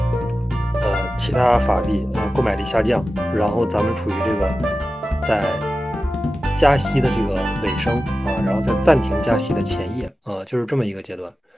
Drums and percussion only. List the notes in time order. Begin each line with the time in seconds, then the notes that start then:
0.21 high conga
0.51 low conga
1.03 high conga
1.23 high conga
1.33 low conga
1.43 high conga
1.84 high conga
2.14 low conga
2.35 low conga
2.66 high conga
2.96 low conga
3.07 high conga
3.48 high conga
3.78 low conga
4.30 high conga
4.50 high conga
4.60 low conga
4.71 high conga
5.42 low conga
5.94 high conga
6.14 high conga
6.24 low conga
6.34 high conga
6.75 high conga
7.04 low conga
7.56 high conga
7.76 high conga
7.86 low conga
7.97 high conga
8.38 high conga
8.68 low conga
9.20 high conga
9.50 low conga
9.61 high conga